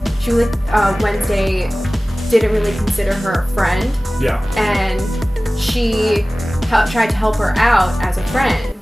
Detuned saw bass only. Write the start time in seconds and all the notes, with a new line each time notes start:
0.67 G1
1.00 E1
1.38 E1
2.41 E1
4.42 G1
5.92 E2
6.16 E1
8.17 G1